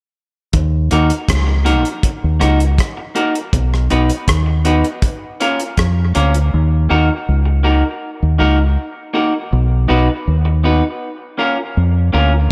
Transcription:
0.53 0.90 D#2 loud
0.53 kick loud
0.53 closed hi-hat medium
0.91 1.10 D#2 loud
0.91 1.10 A#3 medium
0.91 1.10 D#4 medium
0.91 1.10 F#4 medium
0.91 1.10 A#4 medium
0.91 closed hi-hat medium
1.10 closed hi-hat medium
1.29 1.83 C#2 medium
1.29 kick loud
1.29 cross-stick loud
1.29 closed hi-hat loud
1.47 muted clean electric guitar stroke medium
1.65 1.84 A#3 medium
1.65 1.84 D#4 medium
1.65 1.84 F#4 medium
1.65 1.84 A#4 medium
1.65 closed hi-hat medium
1.85 closed hi-hat soft
2.03 kick loud
2.03 closed hi-hat medium
2.24 2.41 D#2 medium
2.40 2.77 C#2 medium
2.40 2.59 A#3 medium
2.40 2.59 D#4 medium
2.40 2.59 F#4 medium
2.40 2.60 A#4 medium
2.40 cross-stick medium
2.40 closed hi-hat medium
2.60 closed hi-hat soft
2.78 kick loud
2.78 cross-stick medium
2.78 closed hi-hat medium
2.97 muted clean electric guitar stroke soft
3.15 3.34 A#3 medium
3.15 3.34 D#4 medium
3.15 3.34 F#4 medium
3.15 3.35 A#4 medium
3.15 closed hi-hat medium
3.35 closed hi-hat medium
3.53 3.89 B1 loud
3.53 kick loud
3.53 closed hi-hat medium
3.74 cross-stick medium
3.90 4.10 B1 medium
3.90 4.09 B3 medium
3.90 4.09 D#4 medium
3.90 4.10 F#4 medium
3.90 4.10 B4 medium
3.90 closed hi-hat medium
4.09 closed hi-hat medium
4.28 4.82 D#2 medium
4.28 kick loud
4.28 cross-stick loud
4.28 closed hi-hat loud
4.46 muted clean electric guitar stroke soft
4.65 4.84 B3 medium
4.65 4.84 D#4 medium
4.65 4.84 F#4 medium
4.65 4.85 B4 medium
4.65 closed hi-hat medium
4.84 closed hi-hat soft
5.02 kick loud
5.02 closed hi-hat medium
5.40 5.59 A#3 medium
5.40 5.59 C#4 medium
5.40 5.60 F4 medium
5.40 5.60 A#4 medium
5.40 closed hi-hat medium
5.60 closed hi-hat medium
5.77 6.14 F2 medium
5.77 kick loud
5.77 cross-stick loud
5.77 closed hi-hat medium
6.15 6.51 D2 medium
6.15 6.33 A#3 medium
6.15 6.34 C#4 medium
6.15 6.34 F4 medium
6.15 6.34 A#4 medium
6.15 closed hi-hat medium
6.34 closed hi-hat medium
6.54 6.89 D#2 loud
6.89 7.09 D#2 medium
6.89 7.08 A#3 medium
6.89 7.09 D#4 medium
6.89 7.09 F#4 medium
6.89 7.09 A#4 medium
7.29 7.82 C#2 medium
7.45 muted clean electric guitar stroke soft
7.63 7.83 A#3 medium
7.63 7.83 D#4 medium
7.63 7.83 F#4 medium
7.63 7.83 A#4 medium
8.22 8.39 D#2 medium
8.38 8.76 C#2 medium
8.38 8.58 A#3 medium
8.38 8.58 D#4 medium
8.38 8.58 F#4 medium
8.38 8.58 A#4 medium
9.13 9.32 A#3 medium
9.13 9.33 D#4 medium
9.13 9.33 F#4 medium
9.13 9.33 A#4 medium
9.53 9.88 B1 loud
9.88 10.08 B1 medium
9.88 10.07 B3 medium
9.88 10.07 D#4 medium
9.88 10.08 F#4 medium
9.88 10.08 B4 medium
10.27 10.81 D#2 medium
10.45 muted clean electric guitar stroke medium
10.64 10.82 B3 medium
10.64 10.83 D#4 medium
10.64 10.83 F#4 medium
10.64 10.83 B4 medium
11.38 11.57 A#3 medium
11.38 11.57 C#4 medium
11.38 11.57 F4 medium
11.38 11.57 A#4 medium
11.77 12.12 F2 medium
12.13 12.49 D2 medium
12.13 12.32 A#3 medium
12.13 12.32 C#4 medium
12.13 12.32 F4 medium
12.13 12.32 A#4 medium

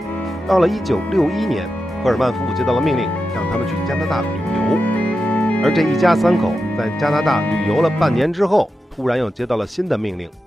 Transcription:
0.05 0.71 E2 medium
0.05 0.41 G#3 medium
0.05 0.41 C#4 medium
0.05 0.41 E4 loud
0.41 1.15 G#3 medium
0.41 1.15 C#4 medium
0.41 0.79 F#4 loud
0.79 1.45 E2 medium
0.79 1.19 E4 loud
1.16 1.90 G#3 medium
1.16 1.89 C#4 medium
1.16 1.55 D#4 loud
1.54 2.20 E2 medium
1.54 2.12 C#4 loud
1.91 2.27 G#3 medium
1.91 2.27 C#4 medium
2.10 2.26 F#4 loud
2.26 2.90 F#2 medium
2.26 3.17 A4 loud
2.63 3.32 E3 medium
2.63 3.32 C#4 medium
3.00 3.61 F#2 medium
3.16 3.35 C#5 loud
3.34 4.03 E3 medium
3.34 4.04 C#4 medium
3.34 3.55 B4 loud
3.54 3.73 C#5 loud
3.71 4.33 F#2 loud
3.71 3.90 B4 loud
3.89 4.07 D#5 loud
4.04 4.40 E3 medium
4.04 4.41 C#4 medium
4.04 4.25 C#5 loud
4.23 4.40 B4 loud
4.41 5.05 A2 loud
4.41 4.76 F#3 medium
4.41 4.76 C#4 medium
4.41 4.77 A4 loud
4.76 5.48 F#3 medium
4.76 5.48 C#4 medium
4.76 4.97 B4 loud
4.95 5.14 G#4 loud
5.13 5.77 A2 loud
5.13 5.51 A4 loud
5.49 6.19 F#3 medium
5.49 6.19 C#4 medium
5.49 5.85 G#4 loud
5.84 6.46 A2 loud
5.84 6.04 F#4 loud
6.02 6.19 E4 loud
6.20 6.54 F#3 medium
6.20 6.55 C#4 medium
6.20 6.39 D#4 loud
6.37 6.56 C#4 loud
6.54 7.18 G#2 medium
6.54 7.97 D#4 loud
6.91 7.60 D#3 medium
6.91 7.60 C4 medium
7.27 7.88 G#2 medium
7.62 8.22 D#3 medium
7.62 8.22 C4 medium
7.96 8.22 G#2 medium
7.96 8.17 E4 loud
8.15 8.22 G#4 loud

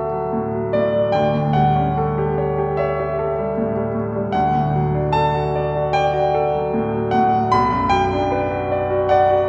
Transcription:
0.00 1.10 D2 soft
0.00 0.33 A2 soft
0.00 0.13 F#3 soft
0.00 1.17 A3 soft
0.00 1.17 F#4 soft
0.00 1.17 A4 soft
0.00 0.73 E5 medium
0.00 1.17 F#5 medium
0.13 0.46 F#3 soft
0.33 0.66 A2 soft
0.55 0.87 F#3 soft
0.73 1.06 A2 soft
0.73 1.14 D5 medium
0.94 1.14 F#3 soft
1.12 4.31 D2 medium
1.12 1.53 G5 medium
1.35 1.67 A2 soft
1.53 1.88 G3 soft
1.53 2.78 F#5 medium
1.76 2.08 C#4 soft
1.98 2.30 A4 soft
2.18 2.51 G4 soft
2.38 2.71 C#5 soft
2.58 2.91 G4 soft
2.77 3.11 C#5 soft
2.77 3.96 E5 medium
3.00 3.31 G4 soft
3.19 3.50 A4 soft
3.39 3.70 G3 soft
3.57 3.88 A2 soft
3.77 4.08 G3 soft
3.95 4.26 A2 soft
4.16 4.35 G3 soft
4.32 7.48 D2 medium
4.32 5.13 F#5 medium
4.55 4.86 A2 soft
4.76 5.07 F#3 soft
4.95 5.27 D4 soft
5.13 5.47 A4 soft
5.13 5.94 A5 medium
5.35 5.67 F#4 soft
5.55 5.87 D5 soft
5.76 6.07 F#4 soft
5.93 6.27 D5 soft
5.93 7.12 G5 medium
6.13 6.45 F#4 soft
6.34 6.66 A4 soft
6.54 6.85 F#3 soft
6.74 7.05 A2 soft
6.95 7.26 F#3 soft
7.11 7.45 A2 soft
7.11 7.52 F#5 medium
7.33 7.53 F#3 soft
7.52 9.48 B1 medium
7.52 7.92 B5 medium
7.72 8.04 F#2 soft
7.89 8.24 F#3 soft
7.89 9.08 G5 medium
8.13 8.44 D4 soft
8.32 8.63 B4 soft
8.51 8.82 F#4 soft
8.72 9.02 D5 soft
8.90 9.21 F#4 medium
9.09 9.41 D5 medium
9.09 9.48 F#5 medium
9.31 9.48 F#4 soft

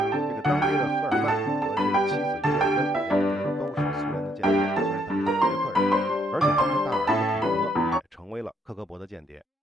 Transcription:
0.00 0.13 G4 medium
0.00 0.13 G5 loud
0.12 0.31 D3 soft
0.12 0.31 C4 medium
0.12 0.32 D4 medium
0.12 0.44 A4 medium
0.12 0.44 A5 medium
0.44 0.74 D2 loud
0.44 0.65 F#3 medium
0.44 0.61 F#4 medium
0.44 0.62 F#5 loud
0.62 1.09 G4 medium
0.62 1.02 G5 loud
0.80 0.98 D3 medium
0.80 0.98 C4 medium
0.80 0.98 D4 medium
1.11 1.40 A2 loud
1.11 1.28 F#4 medium
1.11 1.29 F#5 loud
1.28 1.60 A4 medium
1.28 1.60 A5 loud
1.45 1.64 D3 medium
1.45 1.64 C4 medium
1.45 1.65 D4 medium
1.62 1.78 A4 medium
1.62 1.79 A5 loud
1.77 2.06 G2 loud
1.77 1.98 B3 medium
1.77 1.94 B4 loud
1.77 1.94 B5 loud
1.94 2.42 G4 medium
1.94 2.35 G5 loud
2.11 2.29 D3 medium
2.11 2.29 B3 medium
2.11 2.30 D4 medium
2.44 2.73 D2 loud
2.44 2.60 A4 loud
2.44 2.61 A5 loud
2.61 2.93 G4 medium
2.61 2.88 G5 loud
2.78 2.97 D3 medium
2.78 2.97 B3 medium
2.78 2.97 D4 medium
2.95 3.11 E4 medium
2.95 3.11 E5 loud
3.10 3.39 G2 loud
3.10 3.31 B3 medium
3.10 3.44 D4 medium
3.10 4.07 B4 medium
3.10 4.06 D5 medium
3.44 3.63 D3 medium
3.44 3.63 B3 medium
3.44 3.63 D4 medium
3.77 4.06 D2 loud
4.11 4.29 D3 medium
4.11 4.30 B3 medium
4.11 4.30 D4 medium
4.43 4.72 G2 loud
4.43 4.64 A#3 medium
4.43 4.75 G4 medium
4.43 4.75 E5 medium
4.43 4.70 G5 loud
4.76 4.95 E3 medium
4.76 4.96 A#3 medium
4.76 4.96 C#4 medium
4.76 5.24 A4 medium
4.76 5.24 A5 loud
5.10 5.38 G2 loud
5.26 5.43 A#4 medium
5.26 5.43 A#5 loud
5.42 5.61 E3 medium
5.42 5.61 A#3 medium
5.42 5.61 C#4 medium
5.42 5.74 C5 medium
5.42 5.69 C6 loud
5.75 6.04 G2 loud
5.75 5.96 B3 medium
5.75 5.92 B4 loud
5.75 5.92 B5 loud
5.92 6.39 C5 medium
5.92 6.39 C6 loud
6.09 6.27 G3 medium
6.09 6.27 D4 medium
6.41 6.70 D2 loud
6.41 6.58 D5 loud
6.41 6.58 D6 loud
6.58 6.90 C5 loud
6.58 6.85 C6 loud
6.76 6.94 G3 medium
6.76 6.94 D4 medium
6.92 7.08 B4 medium
6.92 7.09 B5 loud
7.07 7.37 A2 loud
7.07 7.28 C#4 medium
7.07 7.40 A4 medium
7.07 7.40 E5 loud
7.07 7.35 A5 loud
7.42 7.61 E3 medium
7.42 7.61 G3 medium
7.42 7.61 C#4 medium
7.42 7.89 B4 medium
7.42 7.89 B5 loud
7.75 8.00 E2 loud
7.92 8.00 C#5 medium
7.92 8.00 C#6 loud

